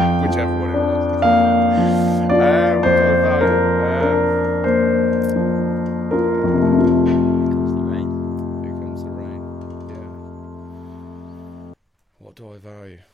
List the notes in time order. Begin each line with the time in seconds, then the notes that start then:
Already playing: F2 G5
0.25 F3
0.74 D4
1.22 A#3 F5
1.77 F3
2.30 F4 D5
2.83 F2 C5
3.41 F3 A#4
4.00 D4 A#4
4.64 A#3 C5
5.36 F3
6.11 F4 A#4
6.44 F2
6.53 C3
6.62 A3
6.72 C4
6.78 F4